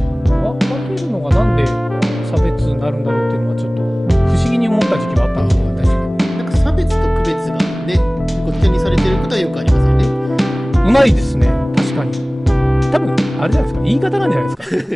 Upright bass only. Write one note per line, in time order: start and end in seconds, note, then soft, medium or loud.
0.00 0.45 D2 medium
1.31 1.62 A#1 loud
2.59 2.69 A#1 medium
4.10 4.42 F1 loud
5.38 6.03 G1 medium
6.54 7.20 E1 loud
8.17 8.82 E1 medium
8.86 9.18 F1 medium
9.68 9.99 C2 loud
10.96 11.61 D2 medium
12.47 12.78 C2 loud
13.74 13.86 C2 medium